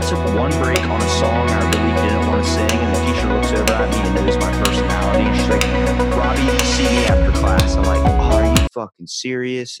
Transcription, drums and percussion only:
0.02 closed hi-hat
0.15 closed hi-hat
0.26 closed hi-hat
0.51 closed hi-hat
0.63 closed hi-hat
0.75 finger snap, closed hi-hat
1.00 closed hi-hat
1.11 closed hi-hat
1.24 closed hi-hat
1.48 closed hi-hat
1.60 closed hi-hat
1.72 finger snap, closed hi-hat
1.97 closed hi-hat
2.09 closed hi-hat
2.22 closed hi-hat
2.46 closed hi-hat
2.56 closed hi-hat
2.69 finger snap, closed hi-hat
2.94 closed hi-hat
3.06 closed hi-hat
3.19 closed hi-hat
3.43 closed hi-hat
3.55 closed hi-hat
3.68 finger snap, closed hi-hat
3.92 closed hi-hat
4.04 closed hi-hat
4.16 closed hi-hat
4.40 closed hi-hat
4.52 closed hi-hat
4.65 finger snap, closed hi-hat
4.90 closed hi-hat
5.01 closed hi-hat
5.13 closed hi-hat
5.38 closed hi-hat
5.51 closed hi-hat
5.61 finger snap, closed hi-hat
5.86 closed hi-hat
5.99 closed hi-hat
6.11 closed hi-hat
6.36 closed hi-hat
6.48 closed hi-hat
6.59 finger snap, closed hi-hat
6.84 closed hi-hat
6.97 closed hi-hat
7.09 kick, closed hi-hat
7.35 closed hi-hat
7.47 closed hi-hat
7.58 finger snap, kick, closed hi-hat
7.84 closed hi-hat
7.95 closed hi-hat
8.07 kick, closed hi-hat
8.31 closed hi-hat
8.45 closed hi-hat
8.55 finger snap, kick, closed hi-hat

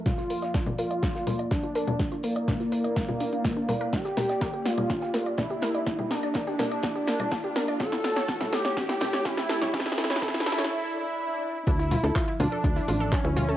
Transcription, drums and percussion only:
0.06 kick, snare, closed hi-hat, low conga
0.18 snare, closed hi-hat
0.30 closed hi-hat, open hi-hat
0.42 snare, closed hi-hat
0.54 kick, snare, closed hi-hat
0.66 closed hi-hat, low conga
0.78 closed hi-hat, open hi-hat
0.91 closed hi-hat
1.03 kick, snare, closed hi-hat
1.15 snare, closed hi-hat
1.27 snare, closed hi-hat, open hi-hat, low conga
1.39 closed hi-hat
1.51 kick, snare, closed hi-hat
1.63 closed hi-hat
1.75 closed hi-hat, open hi-hat
1.87 closed hi-hat, low conga
1.99 kick, snare, closed hi-hat
2.11 closed hi-hat
2.23 closed hi-hat, open hi-hat
2.36 closed hi-hat
2.48 kick, snare, closed hi-hat, low conga
2.60 snare, closed hi-hat
2.72 closed hi-hat, open hi-hat
2.84 closed hi-hat
2.96 kick, snare, closed hi-hat
3.08 closed hi-hat, low conga
3.20 closed hi-hat, open hi-hat
3.33 closed hi-hat
3.44 kick, snare, closed hi-hat
3.57 closed hi-hat
3.69 closed hi-hat, open hi-hat, low conga
3.81 closed hi-hat
3.93 kick, snare, closed hi-hat
4.05 snare, closed hi-hat
4.17 snare, closed hi-hat, open hi-hat, low conga
4.29 snare, closed hi-hat
4.41 kick, snare, closed hi-hat
4.53 closed hi-hat
4.65 snare, closed hi-hat, open hi-hat
4.78 closed hi-hat, low conga
4.90 kick, snare, closed hi-hat
5.01 snare, closed hi-hat
5.14 snare, closed hi-hat, open hi-hat
5.26 closed hi-hat
5.38 kick, snare, closed hi-hat, low conga
5.50 closed hi-hat
5.62 snare, closed hi-hat, open hi-hat
5.75 closed hi-hat
5.87 kick, snare, closed hi-hat
5.99 closed hi-hat, low conga
6.11 snare, closed hi-hat, open hi-hat
6.23 closed hi-hat
6.34 kick, snare, closed hi-hat
6.47 snare, closed hi-hat
6.59 snare, closed hi-hat, open hi-hat, low conga
6.71 closed hi-hat
6.83 kick, snare, closed hi-hat
6.96 closed hi-hat
7.07 snare, closed hi-hat, open hi-hat
7.20 closed hi-hat, low conga
7.31 kick, snare, closed hi-hat
7.44 closed hi-hat
7.56 snare, closed hi-hat, open hi-hat
7.68 closed hi-hat
7.80 kick, snare, closed hi-hat, low conga
7.92 snare, closed hi-hat
8.04 snare, closed hi-hat, open hi-hat
8.16 snare, closed hi-hat
8.28 kick, snare, closed hi-hat
8.41 snare, closed hi-hat, low conga
8.53 snare, closed hi-hat, open hi-hat
8.65 snare, closed hi-hat
8.77 kick, snare, closed hi-hat
8.89 snare, closed hi-hat
9.00 snare, closed hi-hat, open hi-hat, low conga
9.13 snare, closed hi-hat
9.25 kick, snare, closed hi-hat
9.37 snare, closed hi-hat
9.49 snare, closed hi-hat, open hi-hat
9.62 snare, closed hi-hat, low conga
9.74 kick, snare, closed hi-hat
9.80 snare
9.86 snare, closed hi-hat, open hi-hat
9.92 snare
9.98 snare, closed hi-hat, open hi-hat
10.04 snare
10.10 snare, closed hi-hat
10.16 snare
10.22 kick, snare, closed hi-hat, low conga
10.28 snare
10.34 snare, closed hi-hat
10.40 snare
10.46 snare, closed hi-hat, open hi-hat
10.52 snare
10.58 snare, closed hi-hat
10.64 snare
11.67 kick, closed hi-hat
11.80 snare
11.91 closed hi-hat, open hi-hat, low conga
12.04 snare, closed hi-hat
12.15 kick, snare, clap, closed hi-hat
12.40 closed hi-hat, open hi-hat, low conga
12.52 closed hi-hat
12.64 kick, closed hi-hat
12.77 snare
12.88 snare, closed hi-hat, open hi-hat
13.00 closed hi-hat
13.12 kick, snare, clap, closed hi-hat
13.36 closed hi-hat, open hi-hat, low conga
13.49 closed hi-hat

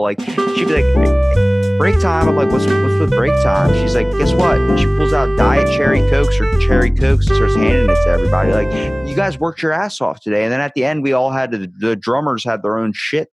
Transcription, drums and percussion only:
0.18 snare
0.28 snare
0.37 snare
0.47 snare
0.56 snare
0.66 snare
0.76 open hi-hat
1.05 closed hi-hat
1.23 open hi-hat
1.33 open hi-hat
1.63 closed hi-hat
1.81 open hi-hat
1.93 open hi-hat
2.21 closed hi-hat
2.50 open hi-hat
2.68 snare, ride
2.96 open hi-hat
3.08 open hi-hat
3.36 closed hi-hat
3.54 snare, open hi-hat
3.65 open hi-hat
3.94 closed hi-hat
4.11 open hi-hat
4.22 open hi-hat
4.39 snare, ride
4.68 open hi-hat
4.79 open hi-hat
5.09 closed hi-hat
5.37 open hi-hat
5.66 closed hi-hat
5.95 open hi-hat
6.24 closed hi-hat
6.52 open hi-hat
6.82 closed hi-hat
6.99 snare
7.10 open hi-hat
7.27 kick, ride
7.67 open hi-hat
7.95 closed hi-hat
8.13 open hi-hat
8.25 open hi-hat
8.53 closed hi-hat
8.82 open hi-hat
9.11 closed hi-hat
9.28 open hi-hat
9.39 open hi-hat
9.86 snare

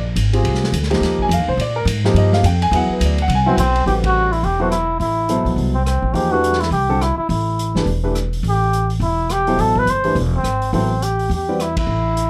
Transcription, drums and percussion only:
0.16 hi-hat pedal, ride
0.33 ride
0.45 ride
0.55 snare
0.64 snare
0.74 hi-hat pedal, ride
0.83 snare
0.91 snare, ride
1.03 snare, ride
1.19 kick
1.31 hi-hat pedal, ride
1.60 ride
1.87 hi-hat pedal, ride
2.05 snare
2.16 ride
2.33 snare
2.44 hi-hat pedal, ride
2.62 ride
2.73 ride
3.01 hi-hat pedal, ride
3.18 ride
3.30 ride
3.58 hi-hat pedal, ride
3.76 ride
3.87 open hi-hat
4.04 kick, ride
4.33 open hi-hat
4.44 open hi-hat
4.72 cross-stick, closed hi-hat
5.01 open hi-hat
5.29 closed hi-hat
5.46 open hi-hat
5.58 open hi-hat
5.86 cross-stick, closed hi-hat
6.15 open hi-hat
6.44 closed hi-hat
6.53 snare
6.60 snare, open hi-hat
6.72 open hi-hat
7.01 cross-stick, closed hi-hat
7.30 open hi-hat
7.59 closed hi-hat
7.76 snare
7.87 open hi-hat
8.15 cross-stick, closed hi-hat
8.33 open hi-hat
8.44 open hi-hat
8.73 closed hi-hat
8.90 open hi-hat
9.01 open hi-hat
9.30 cross-stick, closed hi-hat
9.47 open hi-hat
9.59 open hi-hat
9.76 kick
9.87 closed hi-hat
10.04 open hi-hat
10.16 open hi-hat
10.44 cross-stick, closed hi-hat
10.62 open hi-hat
10.74 open hi-hat
11.02 closed hi-hat
11.19 open hi-hat
11.31 open hi-hat
11.60 cross-stick, closed hi-hat
11.77 kick, ride
12.17 closed hi-hat

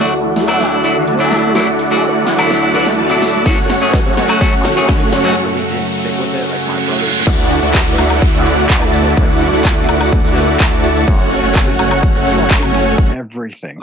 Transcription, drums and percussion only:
0.01 snare, closed hi-hat
0.12 closed hi-hat
0.36 snare, open hi-hat
0.48 closed hi-hat, high woodblock
0.60 snare, closed hi-hat
0.72 closed hi-hat
0.84 open hi-hat
0.96 closed hi-hat
1.08 closed hi-hat
1.20 closed hi-hat
1.32 snare, open hi-hat
1.43 closed hi-hat
1.55 snare, closed hi-hat
1.79 open hi-hat
1.91 closed hi-hat
2.03 closed hi-hat
2.27 snare, open hi-hat
2.39 closed hi-hat, high woodblock
2.51 snare, closed hi-hat
2.63 closed hi-hat
2.74 open hi-hat
2.86 snare, closed hi-hat
2.98 closed hi-hat
3.10 closed hi-hat
3.22 snare, open hi-hat
3.34 closed hi-hat
3.46 kick, snare, closed hi-hat
3.70 snare, open hi-hat
3.82 closed hi-hat
3.93 kick, snare, closed hi-hat
4.17 snare, open hi-hat
4.29 closed hi-hat, high woodblock
4.41 kick, snare, closed hi-hat
4.53 closed hi-hat
4.65 snare, open hi-hat
4.77 closed hi-hat
4.89 kick, snare, closed hi-hat
5.01 closed hi-hat
5.12 snare, open hi-hat
5.24 closed hi-hat
7.27 kick, closed hi-hat, crash, tambourine
7.51 open hi-hat, tambourine
7.63 closed hi-hat, tambourine
7.74 kick, clap, closed hi-hat, tambourine
7.87 tambourine
7.98 open hi-hat, tambourine, high woodblock
8.10 closed hi-hat, tambourine, high woodblock
8.22 kick, closed hi-hat, tambourine
8.34 closed hi-hat, tambourine
8.46 open hi-hat, tambourine
8.58 closed hi-hat, tambourine
8.70 kick, clap, closed hi-hat, tambourine
8.82 closed hi-hat, tambourine, high woodblock
8.94 open hi-hat, tambourine
9.05 closed hi-hat, tambourine
9.17 kick, closed hi-hat, tambourine
9.30 tambourine
9.41 open hi-hat, tambourine
9.53 closed hi-hat, tambourine
9.65 kick, clap, closed hi-hat, tambourine
9.78 tambourine
9.89 open hi-hat, tambourine, high woodblock
10.01 closed hi-hat, tambourine, high woodblock
10.13 kick, closed hi-hat, tambourine
10.24 closed hi-hat, tambourine
10.36 open hi-hat, tambourine
10.48 closed hi-hat, tambourine
10.60 kick, clap, closed hi-hat, tambourine
10.72 closed hi-hat, tambourine
10.84 open hi-hat, tambourine
10.96 closed hi-hat, tambourine
11.08 kick, closed hi-hat, tambourine
11.32 open hi-hat, tambourine
11.44 closed hi-hat, tambourine
11.55 kick, clap, closed hi-hat, tambourine
11.68 tambourine
11.79 open hi-hat, tambourine, high woodblock
11.91 closed hi-hat, tambourine, high woodblock
12.03 kick, closed hi-hat, tambourine
12.15 closed hi-hat, tambourine
12.27 open hi-hat, tambourine
12.39 closed hi-hat, tambourine
12.51 kick, clap, closed hi-hat, tambourine
12.63 closed hi-hat, tambourine, high woodblock
12.74 open hi-hat, tambourine
12.86 closed hi-hat, tambourine
12.98 kick, closed hi-hat, tambourine
13.11 tambourine

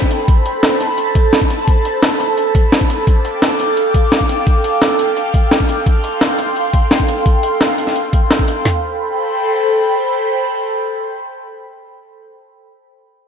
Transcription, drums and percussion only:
0.02 kick
0.11 closed hi-hat
0.28 kick, closed hi-hat
0.46 closed hi-hat
0.63 snare, closed hi-hat
0.80 closed hi-hat
0.98 closed hi-hat
1.15 kick, closed hi-hat
1.33 snare, closed hi-hat
1.42 kick
1.50 closed hi-hat
1.68 kick, closed hi-hat
1.85 closed hi-hat
2.03 snare, closed hi-hat
2.20 closed hi-hat
2.38 closed hi-hat
2.55 kick, closed hi-hat
2.72 snare, closed hi-hat
2.81 kick
2.90 closed hi-hat
3.07 kick, closed hi-hat
3.25 closed hi-hat
3.42 snare, closed hi-hat
3.60 closed hi-hat
3.77 closed hi-hat
3.94 kick, closed hi-hat
4.12 snare, closed hi-hat
4.21 kick
4.29 closed hi-hat
4.47 kick, closed hi-hat
4.64 closed hi-hat
4.82 snare, closed hi-hat
4.99 closed hi-hat
5.17 closed hi-hat
5.34 kick, closed hi-hat
5.51 snare, closed hi-hat
5.60 kick
5.69 closed hi-hat
5.86 kick, closed hi-hat
6.04 closed hi-hat
6.21 snare, closed hi-hat
6.39 closed hi-hat
6.56 closed hi-hat
6.74 kick, closed hi-hat
6.91 snare, closed hi-hat
7.00 kick
7.08 closed hi-hat
7.26 kick, closed hi-hat
7.43 closed hi-hat
7.61 snare, closed hi-hat
7.78 closed hi-hat
7.87 snare
7.96 closed hi-hat
8.13 kick, closed hi-hat
8.31 snare, closed hi-hat
8.39 kick
8.48 closed hi-hat
8.65 snare, floor tom

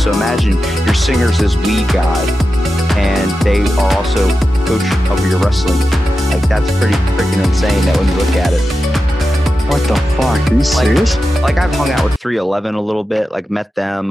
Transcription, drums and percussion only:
0.01 shaker
0.13 open hi-hat, shaker
0.27 shaker
0.38 kick, closed hi-hat, shaker
0.52 shaker
0.63 open hi-hat, shaker
0.77 shaker
0.89 kick, clap, closed hi-hat, shaker
1.02 shaker
1.14 open hi-hat, shaker
1.28 shaker
1.39 kick, closed hi-hat, shaker
1.53 shaker
1.65 open hi-hat, shaker
1.78 shaker
1.90 kick, clap, closed hi-hat, shaker
2.03 shaker
2.15 open hi-hat, shaker
2.29 shaker
2.40 kick, closed hi-hat, shaker
2.54 shaker
2.65 open hi-hat, shaker
2.79 shaker
2.90 kick, clap, closed hi-hat, shaker
3.04 shaker
3.16 open hi-hat, shaker
3.29 shaker
3.41 kick, closed hi-hat, shaker
3.54 shaker
3.67 open hi-hat, shaker
3.80 shaker
3.91 kick, clap, closed hi-hat, shaker
4.04 shaker
4.17 open hi-hat, shaker
4.30 shaker
4.42 kick, closed hi-hat, shaker
4.55 shaker
4.67 open hi-hat, shaker
4.80 shaker
4.92 kick, clap, closed hi-hat, shaker
5.06 shaker
5.17 open hi-hat, shaker
5.31 shaker
5.43 kick, closed hi-hat, shaker
5.56 shaker
5.68 open hi-hat, shaker
5.81 shaker
5.93 kick, clap, closed hi-hat, shaker
6.06 shaker
6.18 open hi-hat, shaker
6.32 shaker
6.43 kick, closed hi-hat, shaker
6.57 shaker
6.68 open hi-hat, shaker
6.82 shaker
6.93 kick, clap, closed hi-hat, shaker
7.07 shaker
7.19 open hi-hat, shaker
7.33 shaker
7.44 kick, snare, closed hi-hat, shaker
7.52 snare
7.57 snare, shaker
7.69 snare, open hi-hat, shaker
7.78 snare
7.83 snare, shaker
7.95 kick, snare, clap, closed hi-hat, shaker
8.03 snare
8.08 snare, shaker
8.20 snare, open hi-hat, shaker
8.28 snare
8.33 snare, shaker
8.45 kick, closed hi-hat, crash, shaker
8.58 shaker
8.70 open hi-hat, shaker
8.83 shaker
8.95 kick, clap, closed hi-hat, shaker
9.09 shaker
9.21 clap, open hi-hat, shaker
9.34 shaker
9.46 kick, closed hi-hat, shaker
9.59 shaker
9.71 open hi-hat, shaker
9.85 shaker
9.96 kick, clap, closed hi-hat, shaker
10.10 shaker
10.22 open hi-hat, shaker
10.35 shaker
10.47 kick, closed hi-hat, shaker
10.60 shaker
10.72 open hi-hat, shaker
10.85 shaker
10.97 kick, clap, closed hi-hat, shaker
11.11 shaker
11.22 open hi-hat, shaker
11.36 shaker
11.48 kick, closed hi-hat, shaker
11.61 shaker
11.73 open hi-hat, shaker
11.86 shaker
11.98 kick, clap, closed hi-hat, shaker
12.11 shaker

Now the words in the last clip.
So imagine your singer's this weed guy and they are also coach of your wrestling team. Like that's pretty freaking insane that when you look at it. What the fuck? Are you serious? Like I've hung out with 311 a little bit, like met them.